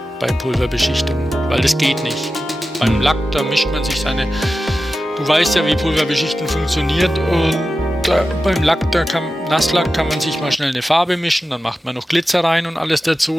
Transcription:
Already playing: F3 C4 D#4 G4 A#4 D#5
0.28 G1 D#4, kick, closed hi-hat
0.54 G1, kick
0.79 D#2 D#3 C#4 F4 G#4 D#5, closed hi-hat
1.31 D#2 D#3 C#4 F4 G#4 D#5, closed hi-hat
1.58 D#3, kick
1.82 D#3 C#4 F4 G4 D#5, snare, closed hi-hat
1.91 G#4
1.97 snare
2.10 snare
2.23 snare
2.35 F4, snare, closed hi-hat
2.49 snare
2.62 snare
2.75 snare
2.86 G#1 G#3 D#4 G4 A#4 C5 G5 C6, kick, closed hi-hat
3.37 G#3 D#4 G4 A#4 B4, closed hi-hat
3.46 C5
3.65 G1
3.90 G#1 C4, clap, closed hi-hat
4.42 G4, kick, closed hi-hat
4.68 A#1, kick
4.93 D#4 G#4 F5, closed hi-hat
5.45 C2 G#3 D#4 G4 A#4 C5, closed hi-hat
5.72 C2, kick
5.97 C4 A#4, clap, closed hi-hat
6.48 C#2 G4 G#4, closed hi-hat
6.69 F#4
6.76 G4
7.00 D#2 D#3 A#3 F4 G4 C#5 D#5 A#5, closed hi-hat
7.51 D#3 A#3 C#4 F4 G4 D#5, closed hi-hat
7.78 C2
8.04 C#2 A#3, clap, closed hi-hat
8.31 cross-stick
8.56 G4, kick, closed hi-hat
8.81 C#2, kick
9.07 C#4, closed hi-hat
9.58 C2 D#3 A#3 F4 G4 C5 D#5, closed hi-hat
9.85 C2 G4 F5, kick, cross-stick
10.11 A#3 G5, clap, closed hi-hat

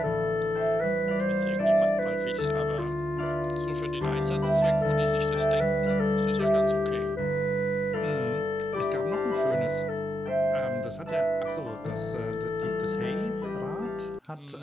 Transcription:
Already playing: D4 E4 A4 B4 D5 E5 F5 G5 A5
0.03 A1 A4
0.55 G4 C5 E5 G5
0.80 G3 B4
1.08 F4 B4 D5 F5
1.20 C5
1.59 D4 E4 A4 C5 D5 E5
1.99 B4
2.38 D2 A4
2.78 F4
3.17 D4 E4 F4 D5 F5
3.22 B4
4.00 D2 G3 A3 B3 E4 G4 C5 A5 C6
4.05 F5
4.42 B4 E5 G5 B5
4.62 A4 D5 A5
4.66 F5
4.81 D2 A4
5.35 G4 C5 E5 G5
5.60 G3 B4
5.84 F4 B4 F5
5.90 D5
6.00 A4
6.39 D4 E4 G4 A4 C5 E5
7.17 G1 B4
7.93 A3 F4 A4 B4 D5 F5
8.72 D4 E4 G4 D5 G5 B5 D6
9.12 C5 F5 A5 C6
9.30 B4 E5 B5
9.35 G5
9.51 G1 B4
9.89 A4
10.26 A3 G4 C5 E5 G5
11.06 D4 E4 B4 E5 A5 C6 E6
11.45 D5 G5 B5 D6
11.66 C5 F5 A5 C6
11.84 A1 A4
12.61 G3 F4 C#5 F5
12.66 A4
13.02 G4 B4 D#5 G5
13.42 C#4 F4 G4 B4 D#5 G5 B5
13.82 A4 C#5 F5 A5

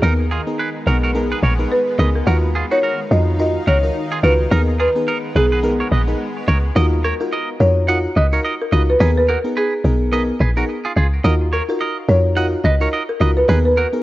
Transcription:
Already playing: G#4
0.02 D#2 G#3 B3 D#4 G#4 A#4
0.31 F4 G#4
0.47 B3 D#4 G#4 A#4
0.59 G#4 B4
0.86 B1 B3 D#4 F#4 G#4 A#4
1.04 F#4 A#4
1.15 B3 D#4 G#4 A#4
1.32 G#4 B4
1.43 A#1 A#4 C#5
1.59 B3 D#4 G#4 A#4
1.72 B4
1.98 C#2 B3 D#4 G#4 A#4 B4 D#5
2.16 A#4
2.26 D#2 D#3 D#4 F4 F#4 A#4 F5
2.55 F4 G#4
2.71 D#4 F4 F#4 A#4 C#5
2.83 F#4 A#4
3.11 F2 D#4 F4 F#4 A#4 D#5
3.39 D#4 F4 F#4 A#4 D#5
3.67 C#2 F#4 A#4 C#5
3.83 D#4 F4 F#4 A#4
4.12 F4 G#4
4.23 C#2 D#4 F4 F#4 A#4 B4
4.51 D#2 G#3 B3 D#4 G#4 A#4
4.80 F4 G#4 B4
4.95 B3 D#4 G#4 B4
5.08 D#4 A#4
5.35 B1 B3 D#4 G#4 A#4 B4
5.52 G#4 B4
5.63 B3 D#4 G#4 A#4
5.80 A#4 C#5
5.92 A#1 B4 D#5
6.07 B3 D#4 G#4 A#4
6.48 C#2 A#4 C#5
6.75 D#2 D#4 F4 F#4 A#4 D#5
7.04 A#4 C#5
7.20 D#4 F4 F#4 A#4
7.32 A#4 D#5
7.60 F2 D#4 F4 F#4 A#4 C#5
7.88 D#4 F4 F#4 A#4 D#5 F#5
8.16 C#2 B4 D#5
8.32 D#4 F4 F#4 A#4 C#5
8.44 A#4 D#5
8.62 A#4
8.72 C#2 D#4 F4 F#4 A#4 B4 D#5
8.90 B4
9.00 D#2 B3 D#4 G#4 A#4 B4
9.17 B4
9.28 F#4 A#4
9.44 B3 D#4 G#4 A#4
9.57 G#4 B4
9.84 B1 B3 D#4 G#4 A#4
10.12 B3 D#4 G#4 A#4 B4 D#5
10.40 A#1 G#4 B4
10.56 B3 D#4 F#4 G#4 A#4
10.85 F4 G#4
10.96 C#2 F4 G#4
11.24 D#2 D#4 F4 F#4 A#4 D#5
11.53 A#4 C#5
11.68 D#4 F4 F#4 A#4
11.81 A#4 D#5
12.08 F2 D#4 F4 F#4 A#4 C#5
12.36 D#4 F4 F#4 A#4 D#5 F#5
12.64 C#2 B4 D#5
12.80 D#4 F4 F#4 A#4 C#5
12.93 A#4 D#5
13.09 A#4
13.20 C#2 D#4 F4 F#4 A#4 B4 D#5
13.37 B4
13.48 D#2 B3 D#4 G#4 A#4 B4
13.65 B4
13.77 F#4 A#4
13.93 B3 D#4 G#4 A#4

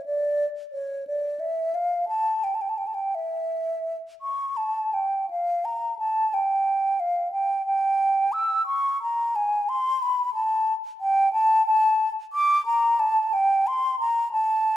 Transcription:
0.06 D5
0.72 C#5
1.07 D5
1.40 E5
1.75 F5
2.08 A5
2.44 G5
2.54 A5
2.61 G5
2.69 A5
2.78 G5
2.87 A5
2.94 G5
3.15 E5
4.21 C#6
4.57 A5
4.93 G5
5.30 F5
5.65 A#5
5.99 A5
6.34 G5
7.00 F5
7.32 G5
7.66 G5
8.33 E6
8.67 C#6
9.03 A#5
9.36 G#5
9.69 C6
10.02 B5
10.34 A5
11.01 G5
11.33 A5
11.66 A5
12.33 D6
12.66 A#5
12.99 A5
13.33 G5
13.67 C6
14.00 A#5
14.32 A5

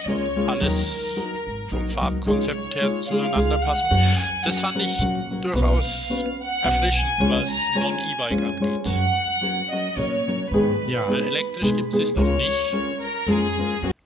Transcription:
0.06 C#2 G#3 C#4 F4 A#4 C#5
0.36 G#3 C#4 F4 A#4
0.61 D#2 D#3 F#3 D#4 F#4 A#4
1.16 F#3 D#4 F#4 A#4
1.47 G#1
1.72 A#1 F#3 D#4 F#4 A#4
2.01 C#2 F#3 D#4 F#4 A#4
2.26 C#2 C#3 G#3 D#4 F4 G#4 C#5
2.81 G#3 D#4 F4 G#4
3.09 G#3 D#4 F4 G#4 F5
3.35 C#2 G#3 D#4 F4 G#4
3.63 F#5
3.91 F#2 F#3 C#4 F#4 A#4
4.18 G#5
4.44 F#3 C#4 F#4 A#4 F#5
4.75 F#3 C#4 F#4 A#4
4.99 A#2 F#3 C#4 F#4 A#4
5.30 F#3 C#4 F#4 A#4
5.54 B1 B3 C#4 F#4 B4 F5
6.10 B3 C#4 F#4 B4
6.41 F#5
6.64 B1 B3 C#4 F#4 B4
6.97 G#5
7.18 C#2 C#3 G#3 C#4 F4 C#5
7.52 A#5
7.75 G#3 C#4 F4 C#5 G#5
8.30 F2 G#3 C#4 F4 C#5
8.60 G#3 C#4 F4 C#5
8.85 F#2 F#3 C#4 F#4 A#4 F#5
9.41 F#3 C#4 F#4 A#4
9.72 F#3 C#4 F#4 A#4 D#5
9.97 A#2 F#3 C#4 F#4 A#4 C#5
10.28 F#3 C#4 F#4 A#4
10.51 G#2 D#3 G#3 B3 D#4 G#4 B4
11.07 G#3 B3 D#4 G#4
11.61 B2 G#3 B3 D#4 G#4
11.92 G#3 B3 D#4 G#4
12.16 C#2 C#3 G#3 C#4 F4 A#4 C#5
12.72 G#3 C#4 F4 A#4
13.03 A#4
13.27 F2 G#3 C#4 F4 G#4 A#4
13.58 G#3 C#4 F4 A#4
13.82 F#2 F#3 C#4 F#4 A#4

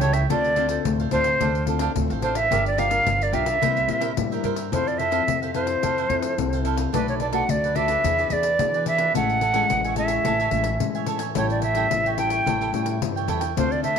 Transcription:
Already playing: C#2 E3 G3 C#4 E4
0.00 E4 A4 C#5 G5, pandeiro
0.13 A4 C#5 E5 G5, pandeiro
0.30 D2 D3 C4 D4 F4 A4 C5 D5 F5, pandeiro
0.44 pandeiro
0.56 C4 D4 F4 A4 C5 F5, pandeiro
0.69 C4 F4 A4 C5, pandeiro
0.85 D2 A2, pandeiro
1.00 A4 C5 F5, pandeiro
1.11 D2 C4 D4 F4 A4 C5 F5, pandeiro
1.24 A4 C5 F5, pandeiro
1.40 D2 D3 D4 A4 C5 F5, pandeiro
1.55 pandeiro
1.67 C4 D4 F4 A4 C5 F5, pandeiro
1.79 D4 A4 C5 F5, pandeiro
1.95 D2 A2 C4 F4 A4, pandeiro
2.10 A1 A4 C5 F5, pandeiro
2.22 D4 A4 C5 F5, pandeiro
2.35 A4 C5 E5 F5, pandeiro
2.51 G1 G3 D4 F4 G4 A#4 D5 F5, pandeiro
2.66 D5, pandeiro
2.78 D4 F4 G4 A#4 D5 F5, pandeiro
2.90 D4 F4 A#4 D5 F5, pandeiro
3.06 G1 D3, pandeiro
3.21 A#4 D5 F5, pandeiro
3.32 B1 D4 F4 G4 A#4 D5 E5 F5, pandeiro
3.46 A#4 D5 F5, pandeiro
3.61 C2 C3 G3 A#3 E4 A#4 C5 E5, pandeiro
3.77 pandeiro
3.87 A#2 G3 A#3 E4 A#4 C5 E5, pandeiro
4.00 E4 A#4 C5 E5, pandeiro
4.17 G2 A2 G3 A#3 E4, pandeiro
4.31 A#4 C5 E5, pandeiro
4.43 G2 E4 A#4 C5 E5, pandeiro
4.56 A#4 C5 E5, pandeiro
4.72 F2 F3 C4 E4 A4 C5 F5, pandeiro
4.88 D5, pandeiro
4.98 E4 A4 C5 E5 F5, pandeiro
5.11 C4 E4 A4 C5 F5, pandeiro
5.27 F2 C3, pandeiro
5.42 A4 C5 F5, pandeiro
5.54 C4 E4 A4 C5 F5, pandeiro
5.67 A4 C5 F5, pandeiro
5.82 F2 F3 E4 A4 C5 F5, pandeiro
5.98 E4 A4 C5 F5, pandeiro
6.09 F2 C4 E4 A4 C5 F5, pandeiro
6.22 pandeiro
6.38 C2 C3 C4 E4 A4, pandeiro
6.53 A4 C5 F5, pandeiro
6.65 E4 A4 C5 F5, pandeiro
6.77 A4 C5 F5, pandeiro
6.93 B1 B2 A3 D4 F#4 A4 B4 D5, pandeiro
7.08 C#5, pandeiro
7.20 D4 A4 B4 D5, pandeiro
7.32 A3 D4 F#4 A4 B4 D5 F#5, pandeiro
7.49 D2 F#2 D5, pandeiro
7.64 A4 B4 D5, pandeiro
7.75 A3 D4 F#4 A4 B4 D5 E5, pandeiro
7.88 A4 B4 D5, pandeiro
8.04 E2 E3 B3 D4 E4 G#4 B4 D5, pandeiro
8.18 E4 G#4 B4 D5, pandeiro
8.30 E2 B3 D4 G#4 B4 D5, pandeiro
8.43 pandeiro
8.59 B2 E3 B3 D4 G#4, pandeiro
8.74 G#4 B4 D5, pandeiro
8.86 E4 G#4 B4 D5 E5, pandeiro
8.98 G#4 B4 D5, pandeiro
9.14 A1 A2 G#3 C#4 E4 A4 C#5 E5 F#5 G#5, pandeiro
9.30 pandeiro
9.41 A4 C#5 E5 G#5, pandeiro
9.54 G#3 C#4 E4 A4 C#5 E5 G#5, pandeiro
9.70 A1 E3, pandeiro
9.84 C#5 E5 G#5, pandeiro
9.96 G#3 C#4 E4 A4 C#5 E5 G#5, pandeiro
10.08 C#5 E5 G#5, pandeiro
10.25 A1 A2 A4 C#5 E5 G#5, pandeiro
10.40 A4 C#5 E5 G#5, pandeiro
10.51 A1 G#3 C#4 E4 A4 C#5 E5 G#5, pandeiro
10.64 pandeiro
10.80 A2 E3 G#3 C#4 E4, pandeiro
10.95 C#5 E5 G#5, pandeiro
11.06 A4 C#5 E5 G#5, pandeiro
11.19 C#5 E5 G#5, pandeiro
11.35 A1 A2 G3 C#4 E4 A4 C#5 G5, pandeiro
11.50 D5, pandeiro
11.62 E4 A4 C#5 E5 G5, pandeiro
11.75 G3 C#4 E4 A4 C#5 G5, pandeiro
11.91 A1 E3, pandeiro
12.06 A4 C#5 G5, pandeiro
12.17 G3 C#4 E4 A4 C#5 G5, pandeiro
12.30 A4 C#5 G5, pandeiro
12.46 A1 A2 E4 A4 C#5 G5, pandeiro
12.61 E4 A4 C#5 G5, pandeiro
12.72 A2 G3 C#4 E4 A4 C#5 G5, pandeiro
12.86 pandeiro
13.02 G2 E3 G3 C#4 E4, pandeiro
13.16 A4 C#5 G5, pandeiro
13.28 E2 E4 A4 C#5 G5, pandeiro
13.40 A4 C#5 G5, pandeiro
13.57 D2 D3 A3 C4 D4 F4 A4 C5 F5, pandeiro
13.72 D5, pandeiro
13.83 D4 A4 C5 E5 F5, pandeiro

